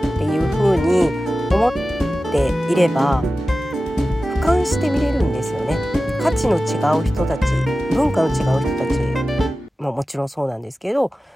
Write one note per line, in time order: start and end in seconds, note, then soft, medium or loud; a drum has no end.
0.00 0.15 A#1 medium
0.00 1.49 C3 medium
0.00 0.24 A#3 medium
0.00 1.49 A#3 medium
0.00 0.24 C4 medium
0.00 0.25 D4 medium
0.00 1.49 D4 medium
0.00 0.25 F4 medium
0.00 1.49 F4 medium
0.00 0.24 G4 medium
0.00 0.30 A4 medium
0.00 snare loud
0.00 hi-hat pedal medium
0.00 ride medium
0.16 0.26 G2 medium
0.16 ride medium
0.28 0.74 A#3 medium
0.28 0.74 C4 medium
0.28 0.74 D4 soft
0.28 0.74 F4 medium
0.28 0.55 G4 medium
0.28 0.74 A#4 medium
0.28 hi-hat pedal medium
0.40 0.51 C2 medium
0.40 snare soft
0.40 ride medium
0.52 0.64 C2 medium
0.52 0.79 A4 medium
0.52 hi-hat pedal medium
0.52 ride medium
0.65 ride medium
0.76 0.99 F2 medium
0.76 1.23 A#3 medium
0.76 1.23 C4 medium
0.76 1.23 D4 medium
0.76 1.23 F4 medium
0.76 1.28 A#4 medium
0.76 1.23 A#4 medium
0.76 hi-hat pedal medium
0.90 snare soft
0.90 ride medium
1.01 1.47 A#1 medium
1.01 snare medium
1.01 hi-hat pedal medium
1.01 ride medium
1.14 ride medium
1.26 1.51 A#3 medium
1.26 1.51 C4 medium
1.26 1.51 D4 medium
1.26 1.51 F4 medium
1.26 1.51 A4 medium
1.26 1.51 A#4 medium
1.26 hi-hat pedal medium
1.39 snare soft
1.39 ride medium
1.50 1.63 E2 loud
1.50 3.47 E3 medium
1.50 3.47 D4 medium
1.50 3.47 F#4 medium
1.50 1.78 C#5 loud
1.50 kick loud
1.50 hi-hat pedal medium
1.50 ride medium
1.64 muted upright bass stroke soft
1.64 ride medium
1.75 1.88 E2 medium
1.75 2.21 A3 medium
1.75 2.21 B3 medium
1.75 2.21 D4 medium
1.75 2.21 E4 medium
1.75 2.21 F#4 medium
1.75 2.02 D5 loud
1.75 hi-hat pedal medium
1.89 muted upright bass stroke soft
1.89 ride medium
2.00 2.12 E3 medium
2.00 2.24 C#5 medium
2.00 snare loud
2.00 hi-hat pedal medium
2.00 ride medium
2.13 2.46 E2 medium
2.13 ride medium
2.24 2.71 A3 medium
2.24 2.71 B3 medium
2.24 2.71 D4 medium
2.24 2.71 E4 medium
2.24 2.71 G#4 medium
2.24 2.39 A4 medium
2.24 hi-hat pedal medium
2.38 3.23 B4 medium
2.38 kick medium
2.38 snare soft
2.38 ride medium
2.49 3.08 E3 medium
2.49 hi-hat pedal medium
2.49 ride medium
2.63 ride medium
2.74 3.20 A3 medium
2.74 3.20 B3 medium
2.74 3.20 D4 medium
2.74 3.20 E4 medium
2.74 3.20 G#4 medium
2.74 hi-hat pedal medium
2.88 snare soft
2.88 ride medium
2.99 snare medium
2.99 hi-hat pedal medium
2.99 ride medium
3.12 3.22 E2 medium
3.12 kick medium
3.12 ride medium
3.22 3.35 B1 medium
3.22 3.48 A3 medium
3.22 3.48 B3 medium
3.22 3.48 D4 medium
3.22 3.48 E4 medium
3.22 3.48 F#4 medium
3.22 hi-hat pedal medium
3.37 snare soft
3.37 ride medium
3.47 3.70 D2 medium
3.47 5.18 D3 medium
3.47 5.18 G3 medium
3.47 5.18 C4 medium
3.47 5.18 E4 medium
3.47 3.75 C5 medium
3.47 kick medium
3.47 hi-hat pedal medium
3.47 ride medium
3.62 ride medium
3.72 4.19 A3 medium
3.72 4.19 C4 medium
3.72 4.19 D4 medium
3.72 4.19 E4 medium
3.72 4.19 G4 medium
3.72 4.25 A4 medium
3.72 snare soft
3.72 hi-hat pedal medium
3.86 muted upright bass stroke soft
3.86 ride medium
3.97 4.09 C2 medium
3.97 snare loud
3.97 hi-hat pedal medium
3.97 ride medium
4.10 4.21 A1 medium
4.10 ride medium
4.22 4.68 A3 medium
4.22 4.68 C4 medium
4.22 4.68 D4 medium
4.22 4.68 E4 medium
4.22 4.68 G4 medium
4.22 4.50 G4 medium
4.22 hi-hat pedal medium
4.35 4.46 D2 medium
4.35 snare soft
4.35 ride medium
4.47 4.59 D2 medium
4.47 4.74 A4 medium
4.47 hi-hat pedal medium
4.47 ride medium
4.60 snare soft
4.60 ride medium
4.71 4.94 G2 medium
4.71 5.17 A3 medium
4.71 5.17 C4 medium
4.71 5.17 D4 medium
4.71 5.17 E4 medium
4.71 5.17 F#4 medium
4.71 5.23 B4 medium
4.71 hi-hat pedal medium
4.85 ride medium
4.96 5.18 B1 medium
4.96 snare loud
4.96 hi-hat pedal medium
4.96 ride medium
5.09 ride medium
5.20 5.55 A1 medium
5.20 7.40 G3 medium
5.20 7.39 A3 medium
5.20 5.66 A3 medium
5.20 5.66 B3 medium
5.20 7.40 D4 medium
5.20 5.66 D4 medium
5.20 5.66 E4 medium
5.20 5.66 G4 medium
5.20 5.72 A4 medium
5.20 kick loud
5.20 hi-hat pedal medium
5.34 ride medium
5.46 hi-hat pedal medium
5.46 ride medium
5.58 muted upright bass stroke soft
5.58 ride soft
5.69 5.82 A1 medium
5.69 6.15 A3 medium
5.69 6.15 B3 medium
5.69 6.15 D4 medium
5.69 6.15 E4 medium
5.69 6.15 G4 medium
5.69 5.96 B4 medium
5.69 snare soft
5.69 hi-hat pedal medium
5.83 muted upright bass stroke soft
5.83 ride medium
5.94 6.06 A2 medium
5.94 6.22 C#5 medium
5.94 snare loud
5.94 hi-hat pedal medium
5.94 ride medium
6.08 6.40 A1 medium
6.08 ride medium
6.19 6.65 A3 medium
6.19 6.65 B3 medium
6.19 6.65 D4 medium
6.19 6.65 E4 medium
6.19 6.65 F#4 medium
6.19 6.35 B4 medium
6.19 hi-hat pedal medium
6.32 7.18 A4 medium
6.32 kick medium
6.32 ride medium
6.43 7.02 A2 loud
6.43 hi-hat pedal medium
6.43 ride medium
6.57 ride medium
6.67 7.14 A3 medium
6.67 7.14 B3 medium
6.67 7.14 D4 medium
6.67 7.14 E4 medium
6.67 7.14 G4 medium
6.67 hi-hat pedal medium
6.81 snare soft
6.81 ride medium
6.93 snare medium
6.93 hi-hat pedal medium
6.93 ride medium
7.06 7.16 A1 medium
7.06 kick medium
7.06 ride medium
7.16 7.29 A1 medium
7.16 7.42 A3 medium
7.16 7.42 B3 medium
7.16 7.42 D4 medium
7.16 7.42 E4 medium
7.16 7.42 A4 medium
7.16 hi-hat pedal medium
7.30 ride medium
7.41 7.64 C2 medium
7.41 9.37 C3 medium
7.41 9.37 A#3 medium
7.41 9.37 D4 medium
7.41 9.37 F4 medium
7.41 7.65 C5 medium
7.41 kick loud
7.41 hi-hat pedal medium
7.41 ride medium
7.55 ride medium
7.66 8.12 A#3 medium
7.66 8.12 C4 medium
7.66 8.12 D4 medium
7.66 8.13 F4 medium
7.66 8.13 G4 medium
7.66 8.17 A#4 medium
7.66 snare soft
7.66 hi-hat pedal medium
7.80 muted upright bass stroke soft
7.80 ride medium
7.91 8.03 A#1 medium
7.91 snare loud
7.91 hi-hat pedal medium
7.91 ride medium
8.04 8.15 G2 medium
8.04 ride medium
8.15 8.62 A#3 medium
8.15 8.62 C4 medium
8.15 8.62 D4 medium
8.15 8.62 F4 medium
8.15 8.62 G4 medium
8.15 8.66 A4 medium
8.15 hi-hat pedal medium
8.29 8.39 C2 medium
8.29 snare soft
8.29 ride medium
8.41 8.53 C2 medium
8.41 hi-hat pedal medium
8.41 ride medium
8.54 ride medium
8.64 8.88 F2 medium
8.64 9.11 A#3 medium
8.64 9.11 C4 medium
8.64 9.11 D4 medium
8.64 9.11 F4 medium
8.64 9.11 G4 medium
8.64 9.14 A#4 medium
8.64 hi-hat pedal medium
8.78 ride medium
8.89 9.35 C2 medium
8.89 snare loud
8.89 hi-hat pedal medium
8.89 ride medium
9.03 ride medium
9.14 9.39 A#3 medium
9.14 9.37 C4 medium
9.14 9.37 D4 medium
9.14 9.39 F4 medium
9.14 9.37 G4 medium
9.14 9.21 C5 medium
9.14 hi-hat pedal medium
9.28 9.39 D5 medium
9.28 snare soft
9.28 ride medium
9.38 9.49 D2 medium
9.38 9.68 D3 medium
9.38 9.47 C4 medium
9.38 9.68 C4 medium
9.38 9.47 D4 medium
9.38 9.68 E4 medium
9.38 9.47 G4 medium
9.38 9.68 G4 medium
9.38 9.47 A4 medium
9.38 kick medium
9.38 snare medium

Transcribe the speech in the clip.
ていうふうに思っていれば俯瞰して見れるんですよね。価値の違う人たち文化の違う人たちももちろんそうなんですけど